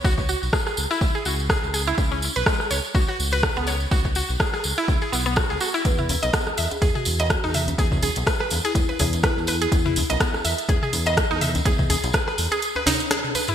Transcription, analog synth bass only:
X:1
M:4/4
L:1/16
Q:"Swing 16ths" 1/4=124
K:E
V:1 name="Analog synth bass" clef=bass
C,,2 z B,,, z2 C,, z C,, z C,,2 z C,,2 z | C,,2 z B,,, z2 C,, z C,, z C,,2 z C,,2 z | C,,2 z B,,, z2 C,, z C,, z B,,,2 z C,, z2 | E,,2 z B,,, z2 E,, z E,, z E,,2 z E,,2 z |
E,,2 z B,,, z2 E,, z E,, z E,,2 z E,,2 z | E,,2 z B,,, z2 E,, z E,, z E,,2 z E,,2 z | E,,2 z B,,, z2 E,, z8 z |]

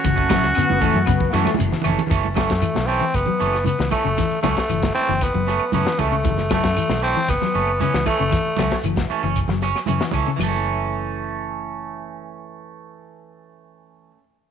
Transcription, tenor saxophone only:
X:1
M:4/4
L:1/8
Q:1/4=116
K:F#m
V:1 name="Tenor saxophone"
z8 | z A,2 ^B, =B,2 B, A,- | A, A,2 ^B, =B,2 B, A,- | A, A,2 ^B, =B,2 B, A,- |
A,2 z6 | z8 | z8 |]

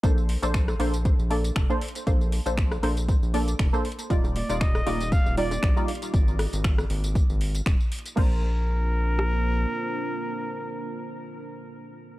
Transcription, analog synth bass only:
X:1
M:4/4
L:1/16
Q:"Swing 16ths" 1/4=118
K:Bb
V:1 name="Analog synth bass" clef=bass
B,,,3 B,,,3 B,,,3 B,,,3 F,,, z3 | B,,,3 B,,,3 B,,,3 B,,,3 F,,, z3 | E,,,3 E,,,3 E,,,3 E,,,3 B,,, z3 | _A,,,3 A,,,3 A,,,3 A,,,3 E,,, z3 |
B,,,12 z4 | z16 |]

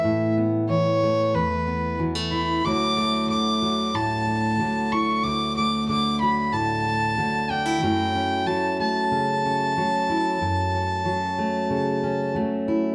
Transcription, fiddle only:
X:1
M:4/4
L:1/8
Q:1/4=93
K:D
V:1 name="Fiddle"
e z c2 B2 z b | d'2 d'2 a3 c' | d' d' d' b a3 g- | g2 a a4- a- |
a6 z2 |]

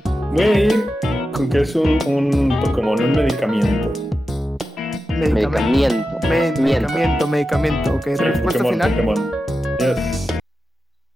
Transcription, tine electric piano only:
X:1
M:4/4
L:1/16
Q:1/4=92
K:C#dor
V:1 name="Tine electric piano"
F G2 c B c2 F2 z6 z | G A2 e c A2 G2 z6 z | z4 e2 c e3 f4 e2 | c2 c4 A2 A c2 c e2 z2 |]
V:2 name="Tine electric piano"
z6 [E,B,D]8- [E,B,D]2 | z6 [E,G,A,D]2 z8 | [D,E,B,]6 [E,B,D]2 z8 | z6 [E,G,A,D]2 z8 |]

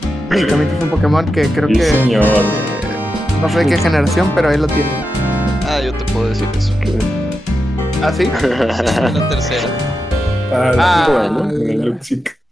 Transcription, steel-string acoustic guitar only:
X:1
M:4/4
L:1/8
Q:"Swing" 1/4=129
K:Fmix
V:1 name="Steel-string acoustic guitar" clef=bass
[D,_A,CF] z [D,A,CF] z [G,,F,=B,D] z [G,,F,B,D] z | [C,G,B,E] z [C,G,B,E] z [C,G,B,E] z [C,G,B,E] z | [F,,E,A,D] z [F,,E,A,D] z [F,,E,A,D] z [F,,E,A,D] z | [B,,_A,DG] z [B,,A,DG] z [G,,F,=B,D] z [G,,F,B,D] z |
[C,G,B,E] z [C,G,B,E] z [F,,E,A,D] z [F,,E,A,D] z | [K:Bbmix] [B,,A,DG] z [B,,A,DG] z [B,,A,DG] z [B,,A,DG] z |]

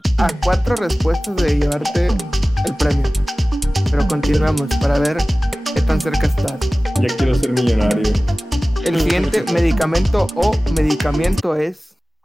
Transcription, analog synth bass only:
X:1
M:4/4
L:1/16
Q:"Swing 16ths" 1/4=126
K:Gm
V:1 name="Analog synth bass" clef=bass
z G,,, z G,,, z G,, z C,, z3 G,,, z G,,, z2 | z G,,, z G,,, z G,, z C,, z G,,, G,,, z3 D,,, G,, | z G,,, z G,,, z G,, z C,, z3 G,,, z G,,, z2 | z G,,, z G,,, z G,, z C,, z2 G,, z2 F,,, z2 |
z G,,, z G,,, z G,, z C,, z3 G,,, z G,,, z2 | z G,,, z G,,, z G,, z C,, z G,,, G,,, z3 D,,, G,, |]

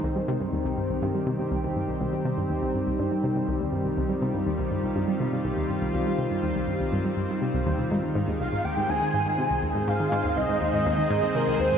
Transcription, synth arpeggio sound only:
X:1
M:4/4
L:1/16
Q:1/4=122
K:Cm
V:1 name="Synth arpeggio sound" clef=bass
C,, G, C, G,, E,, C,, G,, C,, G,, G, C, C, C,, E,, G,, C,, | C,, G, C, G,, E,, C,, G,, C,, G,, G, C, C, C,, E,, G,, C,, | C,, G, C, G,, E,, C,, G,, C,, G,, G, C, C, C,, E,, G,, C,, | C,, G, C, G,, E,, C,, G,, C,, G,, G, G,, G,, C, C,, E,, C, |
A,, E, A,, E,, C,, A,, E,, A,, E,, E, A,, A,, C, C,, E,, A,, | A,, E, A,, E,, C,, A,, E,, A,, E,, E, A,, A,, C, C,, E,, A,, |]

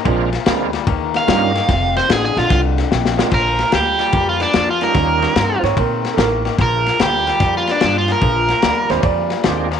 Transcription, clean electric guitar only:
X:1
M:4/4
L:1/8
Q:"Swing" 1/4=147
K:Bbmix
V:1 name="Clean electric guitar" clef=bass
[B,,F,]2 [B,,G,] [B,,G,] [E,B,]2 [E,B,] [E,B,] | [F,,C,]2 [F,,D,] [F,,D,] [F,,D,]2 [F,,C,] [F,,C,] | [B,,F,]2 [B,,G,] [B,,G,] [B,,G,]2 [B,,F,] [B,,F,] | [E,B,]2 [E,C] [E,C] [E,C]2 [E,B,] [E,B,] |
[B,,F,]2 [B,,G,] [B,,G,] [B,,G,]2 [B,,F,] [B,,F,] | [B,,F,]2 [B,,G,] [B,,G,] [B,,G,]2 [B,,F,] [B,,F,] |]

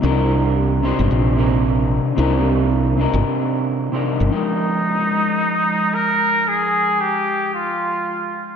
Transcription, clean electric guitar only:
X:1
M:4/4
L:1/16
Q:"Swing 16ths" 1/4=112
K:Fdor
V:1 name="Clean electric guitar"
[C,CDEB]6 [C,CDEc]4 [C,CDEB]6 | [C,CDEB]6 [C,CDEB]6- [C,CDEB] [C,CDEB]3 | [F,A,CEBg]16- | [F,A,CEBg]16 |]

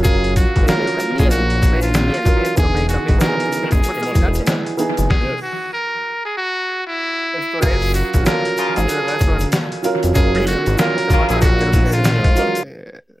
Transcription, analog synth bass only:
X:1
M:4/4
L:1/16
Q:"Swing 16ths" 1/4=95
K:F#
V:1 name="Analog synth bass" clef=bass
F,,,3 G,,, z3 A,,,6 z3 | =E,,,3 G,,, z3 F,,, z2 E,,,2 z3 F,,, | z16 | F,,,3 A,,, z3 G,,, z2 F,,,2 z3 E,,, |
F,,,3 G,,, z3 A,,,6 z3 |]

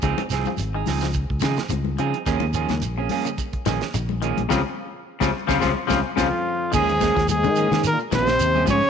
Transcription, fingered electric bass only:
X:1
M:4/4
L:1/16
Q:"Swing 16ths" 1/4=108
K:Dblyd
V:1 name="Fingered electric bass" clef=bass
D,, z C,, z A,,,2 D,,3 D,, D, z D,,2 D, z | E,, E,,2 E,, B,,,2 z4 B,,, z B,,,3 B,,, | D,, z4 D,, z D,, D,, z D,, z D,, z3 | E,,3 E,,2 E,2 E,2 z B,,,2 E,,2 A,, z |]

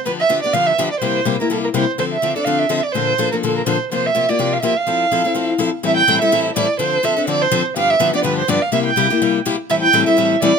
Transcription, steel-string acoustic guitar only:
X:1
M:4/4
L:1/8
Q:"Swing" 1/4=249
K:Cmix
V:1 name="Steel-string acoustic guitar"
[D,F,=B,DG] z [D,F,B,DG] [B,DG] [D,F,B,DG] z [D,F,B,DG] z | [C,G,B,EG] z [C,G,B,EG] [B,EG] [C,G,B,EG] z [C,G,B,EG] z | [D,F,CDA] z [D,F,CDA] [CDA] [D,F,CDA] z [D,F,CDA] z | [B,,D,F,B,DA] z [B,,D,F,B,DA] [F,B,DA] [B,,D,F,B,DA] z [B,,D,F,B,DA] z |
[C,F,B,FG] z [C,F,B,FG] [B,FG] [C,F,B,FG] z [C,F,B,FG] z | [F,CEA] z [F,CEA] [CEA] [F,CEA] z [F,CEA] z | [A,,E,G,CEA] z [A,,E,G,CEA] [G,CEA] [A,,E,G,CEA] z [A,,E,G,CEA] z | [D,F,CDA] z [D,F,CDA] [CDA] [D,F,CDA] z [D,F,CDA] z |
[G,,D,F,=B,DG] z [G,,D,F,B,DG] [F,B,DG] [G,,D,F,B,DG] z [G,,D,F,B,DG] z | [C,G,B,EG] z [C,G,B,EG] [B,EG] [C,G,B,EG] z [C,G,B,EG] z | [A,,E,G,CEA] z [A,,E,G,CEA] [G,CEA] [A,,E,G,CEA] z [A,,E,G,CEA] z |]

